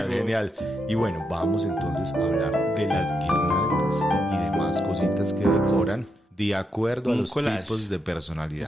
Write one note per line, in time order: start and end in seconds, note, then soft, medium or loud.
0.58 1.00 C2 soft
0.58 0.79 D5 medium
0.77 1.00 C5 soft
0.98 1.37 E3 soft
0.98 1.37 E4 soft
0.98 1.38 G4 soft
0.98 1.21 A5 medium
1.20 1.41 G5 medium
1.40 1.75 E3 soft
1.40 1.76 E4 soft
1.40 1.76 G4 medium
1.40 1.69 E5 medium
1.69 1.79 F5 medium
1.77 2.17 C#2 medium
1.77 1.97 G5 medium
1.95 2.16 E5 medium
2.14 2.52 E3 soft
2.14 2.52 E4 soft
2.14 2.52 A4 medium
2.14 2.36 D5 medium
2.34 2.55 C#5 medium
2.54 2.89 E3 medium
2.54 2.89 E4 medium
2.54 2.89 A4 medium
2.54 2.92 E5 medium
2.90 3.30 D2 medium
2.90 3.10 G5 loud
3.09 3.30 F5 medium
3.29 3.69 F3 soft
3.29 3.69 D4 medium
3.29 3.69 A4 medium
3.29 3.51 D6 loud
3.50 3.72 C6 loud
3.70 4.11 D2 medium
3.70 4.08 F#3 medium
3.70 4.09 C4 soft
3.70 4.09 A4 medium
3.70 4.02 B5 medium
4.01 4.12 A5 medium
4.10 4.53 G2 medium
4.10 4.32 G5 loud
4.32 4.54 F5 medium
4.53 4.96 E3 medium
4.53 4.97 C4 soft
4.53 4.97 G4 medium
4.53 4.77 G5 medium
4.76 4.99 E5 medium
5.00 5.44 G2 medium
5.00 5.43 F3 soft
5.00 5.44 B3 soft
5.00 5.44 G4 soft
5.00 5.46 D5 medium
5.45 5.68 C2 medium
5.45 5.69 G2 medium
5.45 5.69 E3 medium
5.45 5.69 G3 medium
5.45 5.69 C4 medium
5.45 5.69 E4 medium
5.45 5.68 C5 medium